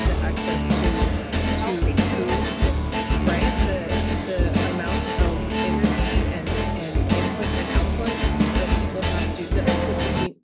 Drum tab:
HH |x-x-x-x-x-x-x-x-|x-x-x-x-x-x-x-x-|x-x-x-x-x-x-x-x-|x-x-x-x-x-x-x---|
SD |----o-o--o--o---|----o----o--o---|----o-------o--o|--o-o-------o-o-|
FT |----------------|----------------|----------------|---------------o|
BD |o----oo----o----|o--o-oo----o----|o----oo----o----|o--o-oo----o----|